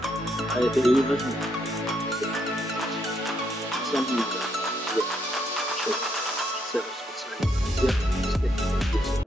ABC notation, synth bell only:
X:1
M:4/4
L:1/16
Q:1/4=130
K:F#m
V:1 name="Synth bell"
c' z c' z c' c' z e'4 z4 z | c' z f'2 a'3 z8 z | c' z c' z c' c' z e' e' z2 c'3 c' z | z3 c' z3 c' z8 |
z16 |]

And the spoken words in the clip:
А это и невозможно вообще сделать, я должен сказать. Сам много лет офицеров специального резерва, то есть те, которые действуют